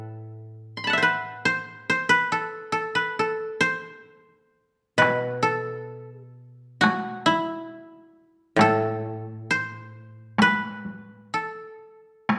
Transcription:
Already playing: koto A2 E4 F#4 A4 B4
0.77 koto C6
0.84 koto A5 B5
0.90 koto E5 F#5
0.98 koto C5
1.02 koto B4
1.45 koto C5
1.90 koto C5
2.09 koto B4
2.32 koto A4
2.72 koto A4
2.95 koto B4
3.19 koto A4
3.61 koto C5
4.98 koto B2 B4, taiko rim, taiko high
5.43 koto A4
6.32 koto F#4
6.81 koto F#4, taiko rim, taiko high
7.26 koto E4, taiko high
8.56 koto A2, taiko rim, taiko high
8.61 koto A4
9.51 koto C5
10.38 koto B4, taiko rim, taiko high
10.85 taiko high
11.34 koto A4
12.29 taiko rim, taiko high

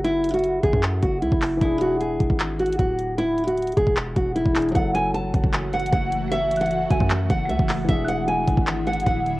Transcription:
Already playing: 808-style bass F#1, grand piano F#3 E4 A4
0.04 nylon-string guitar E4, closed hi-hat
0.24 closed hi-hat
0.29 closed hi-hat
0.34 nylon-string guitar F#4, closed hi-hat
0.39 closed hi-hat
0.44 closed hi-hat
0.63 808-style bass F#1, nylon-string guitar G#4, kick, closed hi-hat
0.73 808-style bass F#2, kick
0.83 clap, closed hi-hat
1.02 808-style bass F#1, nylon-string guitar F#4, kick, closed hi-hat
1.22 808-style bass C#2, nylon-string guitar E4, closed hi-hat
1.32 808-style bass F#1, kick
1.42 clap, open hi-hat
1.57 grand piano E3 D4
1.61 808-style bass E1, nylon-string guitar E4, grand piano G#4, kick, closed hi-hat
1.81 nylon-string guitar F#4, closed hi-hat
2.00 nylon-string guitar G#4, closed hi-hat
2.20 808-style bass E1, kick, closed hi-hat
2.30 808-style bass G#1, kick
2.40 clap, closed hi-hat
2.59 nylon-string guitar F#4, closed hi-hat
2.66 closed hi-hat
2.72 closed hi-hat
2.79 808-style bass D1, nylon-string guitar F#4, kick, closed hi-hat
2.99 closed hi-hat
3.18 nylon-string guitar E4, closed hi-hat
3.38 closed hi-hat
3.47 nylon-string guitar F#4, closed hi-hat
3.57 closed hi-hat
3.62 closed hi-hat
3.67 closed hi-hat
3.72 closed hi-hat
3.77 808-style bass E1, nylon-string guitar G#4, kick, closed hi-hat
3.87 808-style bass E1, kick
3.97 clap, closed hi-hat
4.16 808-style bass E1, nylon-string guitar F#4, kick, closed hi-hat
4.36 nylon-string guitar E4, closed hi-hat
4.46 808-style bass E1, kick
4.54 grand piano E3 D4 G#4, clap, closed hi-hat, open hi-hat
4.62 closed hi-hat
4.69 grand piano F#3, closed hi-hat
4.75 808-style bass F#1, ambient pad E3 A3 F#4, grand piano E4 A4, nylon-string guitar F#5, kick, closed hi-hat
4.94 nylon-string guitar G#5, closed hi-hat
5.14 nylon-string guitar A5, closed hi-hat
5.34 808-style bass F#1, kick, closed hi-hat
5.44 808-style bass F#1, kick
5.54 clap, closed hi-hat
5.73 nylon-string guitar F#5, closed hi-hat
5.80 closed hi-hat
5.86 closed hi-hat
5.92 808-style bass F#1, nylon-string guitar F#5, kick, closed hi-hat
6.12 closed hi-hat
6.32 nylon-string guitar E5, closed hi-hat
6.52 closed hi-hat
6.56 closed hi-hat
6.61 nylon-string guitar F#5, closed hi-hat
6.66 closed hi-hat
6.71 closed hi-hat
6.91 808-style bass F#1, nylon-string guitar G#5, kick, closed hi-hat
7.01 808-style bass F#2, kick
7.10 clap, closed hi-hat
7.30 808-style bass F#1, nylon-string guitar F#5, kick, closed hi-hat
7.49 808-style bass C#2, nylon-string guitar E5, closed hi-hat
7.59 808-style bass F#1, kick
7.69 clap, open hi-hat
7.85 grand piano E3 D4
7.89 808-style bass E1, ambient pad D3 G#3 E4, grand piano G#4, nylon-string guitar E5, kick, closed hi-hat
8.08 nylon-string guitar F#5, closed hi-hat
8.28 nylon-string guitar G#5, closed hi-hat
8.48 808-style bass E1, kick, closed hi-hat
8.57 808-style bass G#1, kick
8.67 clap, closed hi-hat
8.87 nylon-string guitar F#5, closed hi-hat
8.93 closed hi-hat
9.00 closed hi-hat
9.06 808-style bass D1, nylon-string guitar F#5, kick, closed hi-hat
9.26 closed hi-hat

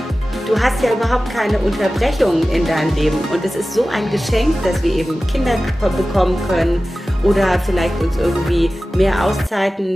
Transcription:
Already playing: analog synth pad F2 C3 G#3 F4 C5, riser
0.00 supersaw synth G#3 C4 F4 G#4 D#5, synth pluck D#6
0.10 kick, closed hi-hat, shaker
0.21 supersaw synth G#3 C4 F4 G#4 C5, synth pluck C6, closed hi-hat
0.33 snare, open hi-hat, shaker
0.45 closed hi-hat, shaker
0.56 analog synth pad C#2 C#3 G#4, supersaw synth G#3 C#4 F4 G#4 C#5, synth pluck C#6, kick, snare, closed hi-hat, shaker
0.68 closed hi-hat
0.79 snare, open hi-hat, shaker
0.91 supersaw synth G#3 C#4 F4 G#4 A#4, synth pluck A#5, closed hi-hat, shaker
1.03 kick, snare, closed hi-hat, shaker
1.26 snare, open hi-hat, shaker
1.38 closed hi-hat, high woodblock, shaker
1.49 supersaw synth G#3 C#4 F4 G#4 C#5, synth pluck C#6, kick, snare, closed hi-hat, shaker
1.61 closed hi-hat
1.72 snare, open hi-hat, high woodblock, shaker
1.84 supersaw synth G#3 C#4 F4 G#4 A#4, synth pluck A#5, shaker
1.96 kick, snare, closed hi-hat, shaker
2.07 closed hi-hat
2.19 snare, open hi-hat, shaker
2.31 closed hi-hat, shaker
2.42 supersaw synth G#3 C#4 F4 G#4 C#5, synth pluck C#6, kick, snare, closed hi-hat, shaker
2.54 snare, closed hi-hat
2.66 snare, open hi-hat, shaker
2.77 supersaw synth G#3 C#4 F4 G#4 A#4, synth pluck A#5, snare, closed hi-hat, high woodblock, shaker
2.89 supersaw synth G#3 C#4 F4 G#4 C#5, synth pluck C#6, kick, snare, closed hi-hat, shaker
3.01 snare
3.12 snare, open hi-hat, shaker
3.24 supersaw synth G#3 C#4 F4 G#4 A#4, synth pluck A#5, snare, closed hi-hat, high woodblock, shaker
3.35 reverse cymbal
3.94 high tom
4.05 mid tom
4.17 mid tom
4.28 detuned saw bass F1, analog synth pad C3 F3 G#3, supersaw synth G#3 C4 F4 G#4 C5, synth pluck C6, kick, closed hi-hat, crash, downlifter, shaker
4.40 closed hi-hat
4.52 open hi-hat, shaker
4.63 detuned saw bass F1, supersaw synth G#3 C4 F4 G#4 A#4, synth pluck A#5, closed hi-hat, high woodblock, shaker
4.75 kick, clap, closed hi-hat, shaker
4.98 open hi-hat, shaker
5.10 closed hi-hat, high woodblock, shaker
5.21 detuned saw bass F1, supersaw synth G#3 C4 F4 G#4 D#5, synth pluck D#6, kick, closed hi-hat, shaker
5.33 closed hi-hat
5.45 open hi-hat, high woodblock, shaker
5.56 detuned saw bass F1, supersaw synth G#3 C4 F4 G#4 D#5, synth pluck D#6, closed hi-hat, shaker
5.68 kick, clap, closed hi-hat, shaker
5.80 detuned saw bass F1, supersaw synth G#3 C4 F4 G#4 C5, synth pluck C6, closed hi-hat
5.91 open hi-hat, shaker
6.03 closed hi-hat, shaker
6.14 detuned saw bass F1, supersaw synth G#3 C4 F4 G#4 C5, synth pluck C6, kick, closed hi-hat, shaker
6.26 closed hi-hat
6.38 open hi-hat, shaker
6.49 detuned saw bass F1, supersaw synth G#3 C4 F4 G#4 A#4, synth pluck A#5, closed hi-hat, high woodblock, shaker
6.61 kick, clap, closed hi-hat, shaker
6.73 closed hi-hat
6.84 open hi-hat, shaker
6.96 closed hi-hat, high woodblock, shaker
7.07 detuned saw bass F1, supersaw synth G#3 C4 F4 G#4 D#5, synth pluck D#6, kick, closed hi-hat, shaker
7.19 closed hi-hat
7.31 open hi-hat, high woodblock, shaker
7.42 detuned saw bass F1, supersaw synth G#3 C4 F4 G#4 D#5, synth pluck D#6, closed hi-hat, shaker
7.54 kick, clap, closed hi-hat, shaker
7.66 detuned saw bass F1, supersaw synth G#3 C4 F4 G#4 C5, synth pluck C6, closed hi-hat
7.77 open hi-hat, shaker
7.89 closed hi-hat, shaker
8.00 detuned saw bass C#2, analog synth pad C#3 F3 G#3, supersaw synth G#3 C#4 F4 G#4 C#5, synth pluck C#6, kick, closed hi-hat, shaker
8.12 closed hi-hat
8.24 open hi-hat, shaker
8.35 detuned saw bass C#2, supersaw synth G#3 C#4 F4 G#4 A#4, synth pluck A#5, closed hi-hat, high woodblock, shaker
8.47 kick, clap, closed hi-hat, shaker
8.70 open hi-hat, shaker
8.82 closed hi-hat, high woodblock, shaker
8.94 detuned saw bass C#2, supersaw synth G#3 C#4 F4 G#4 D#5, synth pluck D#6, kick, closed hi-hat, shaker
9.05 closed hi-hat
9.17 open hi-hat, high woodblock, shaker
9.28 detuned saw bass C#2, supersaw synth G#3 C#4 F4 G#4 D#5, synth pluck D#6, closed hi-hat, shaker
9.40 kick, clap, closed hi-hat, shaker

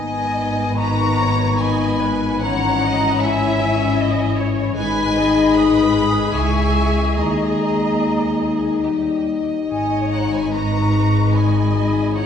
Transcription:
Already playing: double bass section G#1, cello section G#2, french horn section D#3 B3, violin section D#4 B4 D#5, flute section G#5
0.77 viola section B4, violin section A#5, flute section C#6
1.19 viola section C#5
1.60 viola section D#5, violin section G#5, flute section B5
2.01 viola section B4
2.42 french horn section E3 C#4, violin section E4 C#5 F#5, viola section C#5, flute section A#5
2.84 viola section D#5
3.22 violin section E5, viola section E5, flute section G#5
3.99 viola section D#5
4.38 viola section C#5
4.76 double bass section G#1, cello section G#2, french horn section G#3 D#4, violin section G#4 D#5 G#5, viola section B4, flute section B5
5.16 viola section D#5
5.54 viola section B4, violin section B5, flute section D#6
6.34 double bass section C#2, cello section C#2, french horn section E4, violin section E5 G#5, viola section E5, flute section C#6
7.17 double bass section D#2, cello section D#2, french horn section D#4, viola section D#5, violin section D#5, flute section A#5
8.83 french horn section G3, violin section G4
9.70 double bass section G#1, cello section G#2, french horn section G#3, violin section D#4 D#5, viola section C#5, flute section G#5
10.12 violin section F#5, flute section A#5
10.33 violin section G#5, flute section B5
10.54 viola section B4, violin section A#5, flute section C#6
11.36 viola section D#5, violin section G#5, flute section B5
12.13 violin section E4 C#5 F#5, french horn section E4, viola section C#5, flute section A#5

